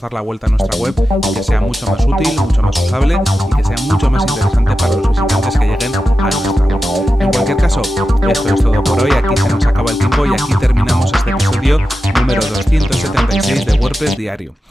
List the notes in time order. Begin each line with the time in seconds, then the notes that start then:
0.47 D4, kick, maracas
0.59 G2
0.72 F2, open hi-hat, maracas
0.84 G2, maracas
0.95 A#3 G4, kick, maracas
1.10 G3
1.20 G2 G5, open hi-hat, maracas
1.35 G2, maracas
1.48 D3, kick, maracas
1.61 G2
1.74 open hi-hat, maracas
1.86 G2, maracas
1.99 A#3, kick, maracas
2.12 G3
2.25 D3, open hi-hat, maracas
2.37 G2, maracas
2.50 kick, maracas
2.63 G2
2.75 F2, open hi-hat, maracas
2.88 G2, maracas
3.01 A#3, kick, maracas
3.14 G3
3.26 G2, open hi-hat, maracas
3.39 G2, maracas
3.51 D3, kick, maracas
3.65 G2
3.77 open hi-hat, maracas
3.90 G2, maracas
4.02 A#3, kick, maracas
4.15 G3
4.28 D3, open hi-hat, maracas
4.41 G2, maracas
4.53 kick, maracas
4.66 G2
4.79 F2, open hi-hat, maracas
4.92 G2, maracas
5.04 A#3, kick, maracas
5.17 G3
5.29 G2, open hi-hat, maracas
5.43 G2, maracas
5.55 D3, kick, maracas
5.68 G2
5.81 open hi-hat, maracas
5.93 G2, maracas
6.06 A#3, kick, maracas
6.19 G3
6.31 D3, open hi-hat, maracas
6.44 G2, maracas
6.57 kick, maracas
6.70 G2
6.82 F2, open hi-hat, maracas
6.95 G2, maracas
7.07 A#3, kick, maracas
7.20 G3
7.33 G2, open hi-hat, maracas
7.46 maracas
7.58 D3, kick, maracas
7.71 G2
7.84 open hi-hat, maracas
7.96 G2, maracas
8.09 A#3, kick, maracas
8.22 G3
8.35 D3, open hi-hat, maracas
8.48 G2, maracas
8.60 kick, maracas
8.73 G2
8.86 F2, open hi-hat, mid tom, maracas
8.98 G2, maracas
9.11 A#3, kick, clap, maracas
9.24 G3
9.36 G2, open hi-hat, maracas
9.49 G2, mid tom, maracas
9.61 D3, kick, maracas
9.75 G2
9.87 open hi-hat, maracas
10.00 G2, maracas
10.13 A#3, kick, clap, maracas
10.26 G3
10.38 D3, open hi-hat, maracas
10.51 G2, mid tom, maracas
10.63 kick, maracas
10.76 G2
10.89 F2, open hi-hat, mid tom, maracas
11.01 G2, maracas
11.14 A#3, kick, clap, maracas
11.27 G3
11.40 G2, open hi-hat, maracas
11.52 G2, maracas
11.65 D3, kick, maracas
11.78 G2
11.90 clap, open hi-hat, maracas
12.03 G2, maracas
12.16 A#3, kick, clap, maracas
12.29 G3
12.41 D3, open hi-hat, maracas
12.54 G2, maracas
12.67 kick, maracas
12.80 G2
12.92 F2, open hi-hat, mid tom, maracas
13.05 G2, maracas
13.18 A#3, kick, clap, maracas
13.31 G3
13.43 G2, open hi-hat, maracas
13.55 G2, mid tom, maracas
13.69 D3, kick, maracas
13.81 G2
13.94 open hi-hat, maracas
14.06 G2, maracas